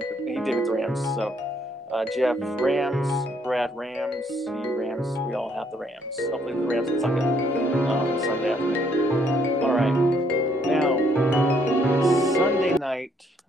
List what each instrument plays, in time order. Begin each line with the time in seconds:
0.01 marimba B4
0.19 marimba D#4
0.36 grand piano G#3
0.52 marimba F4 B4
0.70 marimba C#5
0.87 grand piano C#3
1.04 marimba G#5
1.21 marimba D#5
1.38 marimba F5
1.90 marimba C#5
2.07 marimba B4
2.24 marimba D#4
2.41 grand piano G#3
2.59 marimba F#4 B4
2.76 marimba C#5
2.92 grand piano C#3
3.09 marimba G#5
3.26 marimba D#5
3.44 marimba F#5
3.95 marimba C#5
4.12 marimba B4
4.29 marimba D#4
4.47 grand piano G#3
4.64 marimba F#4 B4
4.81 marimba C#5
4.98 grand piano C#3
5.15 marimba G#5
5.33 marimba D#5
5.49 marimba F#5
6.01 marimba C#5
6.18 bassoon C#2, string section C4 F4, alto flute F4, marimba A#4
6.36 alto flute F4
6.52 grand piano F3, marimba C#4, alto flute F4
6.69 alto flute F4, marimba A#4
6.86 marimba D#4 G#4, alto flute F4
7.03 grand piano C3, alto flute F4, marimba A#4
7.21 marimba C#4 F5, alto flute F4
7.37 alto flute F4, marimba C#5
7.55 grand piano A#3, marimba C4 D#5, alto flute F4
7.72 grand piano C#3, alto flute F4
7.89 grand piano F3, alto flute F4, marimba F4 F5
8.06 alto flute F4, marimba C5
8.23 alto flute F4, marimba A#4
8.41 alto flute F4
8.58 grand piano F3, marimba C#4, alto flute F4
8.75 alto flute F4, marimba A#4
8.92 marimba D#4 G#4, alto flute F4
9.10 grand piano C3, alto flute F4, marimba A#4
9.26 marimba C#4 F5, alto flute F4
9.43 alto flute F4, marimba C#5
9.60 grand piano A#3, marimba C4 D#5, alto flute F4
9.78 grand piano C#3, alto flute F4
9.95 grand piano F3, alto flute F4, marimba F4 F5
10.12 marimba C5
10.29 bassoon D#2, string section C#4 F#4, alto flute F#4, marimba A#4 C5
10.46 alto flute F#4
10.64 grand piano F3, marimba C#4 F5, alto flute F#4
10.80 alto flute F#4, marimba C5
10.98 marimba D#4 A#4, alto flute F#4
11.15 grand piano C3, alto flute F#4, marimba A#4
11.32 grand piano C#3, marimba C#4 F#5, alto flute F#4
11.49 alto flute F#4, marimba D#5
11.66 grand piano A#3, marimba C4 F5, alto flute F#4
11.83 grand piano C#3, alto flute F#4, marimba A#4
12.01 grand piano F3, marimba F4 F#5, alto flute F#4
12.18 alto flute F#4, marimba C#5
12.34 alto flute F#4, marimba A#4 C5
12.52 alto flute F#4
12.69 grand piano F3, marimba C#4 F5, alto flute F#4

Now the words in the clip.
he, he did pick the Rams. So uh, Jeff Mhm. Rams, Brad Rams, you Rams, we all have the Rams. Hopefully the Rams can suck it on Sunday afternoon. All right, now Sunday night